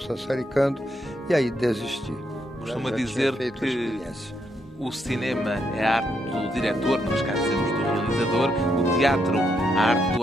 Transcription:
Already playing: woodwind section G#4 D#5
0.01 tuba C2, trumpet section G#4, concert bass drum
0.27 french horn section G#3 D#4, snare
0.52 tuba C2, concert bass drum
0.77 french horn section G#3 D#4, trumpet section G#4, snare
1.02 tuba C#2, woodwind section G#4 C#5, trumpet section A#4, concert bass drum
1.28 french horn section G#3 C#4 F4, snare
1.53 tuba C#2, trumpet section C5, concert bass drum
1.78 french horn section G#3 C#4 F4, trumpet section A#4, snare
2.03 tuba D#2, trumpet section G#4, woodwind section C5, concert bass drum
2.29 french horn section G#3 C4 D#4, trumpet section G4, snare
2.54 tuba D#2, woodwind section A#4 C#5, concert bass drum
2.79 french horn section A#3 C#4 D#4, trumpet section G4, snare
3.04 tuba G#2, trumpet section G#4, woodwind section G#4 C5, concert bass drum
3.30 french horn section G#3 C4 D#4, snare
3.55 tuba D#2, concert bass drum
3.80 french horn section G#3 C4 D#4, snare
4.05 tuba G#2, concert bass drum, snare
4.30 french horn section G#3 C4 D#4
4.55 tuba D#2, concert bass drum, snare
4.81 french horn section G#3 C4 D#4, flute section A#4, trumpet section A#4
5.06 tuba C2, trombone section D#3 G#3, woodwind section D#4 C5, flute section G#4, trumpet section G#4, concert bass drum, snare, crash
5.30 french horn section G#3 D#4, flute section D#5, trumpet section D#5, snare
5.44 snare
5.56 tuba C2, flute section G#5, trumpet section G#5, concert bass drum, snare
5.81 french horn section G#3 D#4, trumpet section G5, flute section G5
5.94 snare
6.06 tuba C2, concert bass drum
6.32 french horn section G#3 D#4, trumpet section F5, flute section F5, snare
6.57 tuba C2, flute section D#5, trumpet section D#5, concert bass drum, snare
6.82 french horn section G#3 D#4, flute section D#5, trumpet section D#5
7.07 tuba C#2, trombone section F3 G#3, woodwind section F4 C#5, flute section C#5, trumpet section C#5, concert bass drum, snare, crash
7.31 french horn section G#3 C#4 F4, flute section A#4, trumpet section A#4, snare
7.45 snare
7.57 tuba G#1, concert bass drum, snare
7.82 french horn section G#3 C#4 F4, flute section G#4, trumpet section G#4
7.95 snare
8.07 tuba A#1, trombone section C#4, trumpet section A#4, flute section A#4, concert bass drum
8.32 french horn section A#3 C#4 F4, snare
8.58 tuba F2, concert bass drum, snare
8.83 french horn section A#3 C#4 F4, trumpet section C5, flute section C5
9.08 tuba F#2, trombone section D#3 C#4, woodwind section D#4 C#5, flute section A#4, trumpet section A#4, concert bass drum, snare, crash
9.33 french horn section A#3 C#4 D#4, flute section F#5, trumpet section F#5, snare
9.45 snare
9.58 tuba F#2, trombone section D#3 C#4, flute section A#5, trumpet section A#5, concert bass drum, snare
9.83 french horn section A#3 C#4 D#4, flute section G#5, trumpet section G#5
9.96 snare
10.08 tuba F#2, trombone section D#3 C#4, flute section F#5, trumpet section F#5, concert bass drum

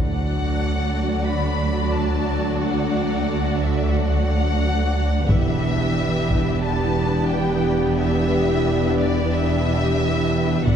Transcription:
Already playing: double bass section D2, cello section D2, viola section F#3 D4, french horn section D4 A4, violin section F#4 D5 F#5
1.25 violin section B5
1.91 violin section A5
2.61 violin section F#5
3.61 violin section E5
3.95 violin section F#5
5.29 double bass section E1, cello section E2, viola section B3 D4, french horn section D4 G4, violin section G4 B4 E5, taiko
6.30 taiko
6.63 violin section A5
7.30 violin section G5
7.97 violin section E5
8.99 violin section D5
9.34 violin section E5
10.66 double bass section B1, cello section B2, viola section B3 D4, french horn section D4 F#4, violin section F#4 D5 F#5, taiko

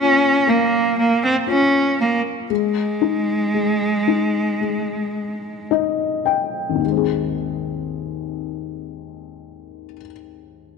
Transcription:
Already playing: felt piano A#3 F4, cello C#4
0.47 felt piano A#3, cello A#3
0.99 cello A#3
1.24 cello C4
1.47 cello C#4, felt piano F4
2.01 cello A#3
2.50 felt piano G#3, cello G#3
3.01 felt piano D#4
3.54 felt piano G#3
4.08 felt piano D#4
4.61 felt piano G#3
5.71 felt piano D#4 D#5
6.25 felt piano G5
6.69 felt piano G#1
6.75 felt piano D#2
6.80 felt piano D#3
6.86 felt piano G#3
6.91 felt piano C4
6.97 felt piano G#4

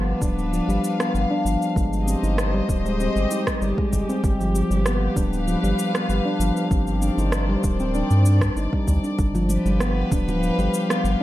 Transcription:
Already playing: sub bass G1, string section D4
0.00 string section B4 F5
0.21 sub bass D1, handpan D4, kick, cabasa
0.39 cabasa
0.53 handpan F3, cabasa
0.68 sub bass G1, handpan G3, cabasa
0.84 cabasa
1.00 handpan B3, cross-stick, cabasa
1.14 sub bass G1, cabasa
1.31 handpan D4
1.45 sub bass G1, handpan F3, cabasa
1.62 cabasa
1.76 sub bass G1, handpan G#3, kick, cabasa
1.93 string section G4, cabasa
2.02 string section C5 D#5
2.07 handpan C4, cabasa
2.23 sub bass G1, handpan D#4, cabasa
2.38 cross-stick, cabasa
2.54 handpan G3
2.69 sub bass D1, kick, cabasa
2.85 handpan G#3, cabasa
3.00 handpan C4, cabasa
3.16 sub bass G1, cabasa
3.31 handpan D#4, cabasa
3.47 kick, cross-stick, cabasa
3.61 sub bass G1, handpan G3, cabasa
3.78 handpan G#3, kick
3.93 sub bass G1, kick, cabasa
4.09 handpan C4, cabasa
4.23 sub bass G1, kick, cabasa
4.40 handpan F3, cabasa
4.55 cabasa
4.70 sub bass G1, handpan G3, string section B4, cabasa
4.81 string section F5
4.86 handpan B3, cross-stick, cabasa
5.16 sub bass D1, handpan D4, kick, cabasa
5.33 cabasa
5.47 handpan F3, cabasa
5.63 sub bass G1, handpan G3, cabasa
5.79 cabasa
5.94 handpan B3, cross-stick, cabasa
6.09 sub bass G1, cabasa
6.25 handpan D4
6.39 sub bass G1, handpan F3, cabasa
6.57 cabasa
6.70 sub bass G1, string section D#3, handpan C4, kick, cabasa
6.79 string section C5
6.87 cabasa
7.02 handpan D4, string section D5, cabasa
7.18 sub bass G1, handpan D#4, cabasa
7.32 cross-stick, cabasa
7.49 handpan G3
7.63 sub bass D1, kick, cabasa
7.80 handpan C4, cabasa
7.95 handpan D4, cabasa
8.10 sub bass G2, cabasa
8.25 handpan D4, cabasa
8.41 kick, cross-stick, cabasa
8.56 sub bass G1, handpan D#4, cabasa
8.73 handpan G3, kick
8.87 sub bass D2, kick, cabasa
9.04 handpan D4, cabasa
9.18 sub bass G1, kick, high bongo, cabasa
9.35 handpan F3, high conga, cabasa
9.46 string section G4, high conga, cabasa
9.53 string section B4
9.65 sub bass G1, handpan G3, high conga, cabasa
9.71 string section F5
9.80 handpan B3, cross-stick, cabasa
10.11 sub bass D1, handpan D4, kick, low conga, cabasa
10.28 handpan F3, low conga, cabasa
10.43 handpan F3, cabasa
10.58 sub bass G1, handpan G3, high bongo, cabasa
10.74 cabasa
10.90 handpan B3, cross-stick, cabasa
11.04 sub bass G1, cabasa

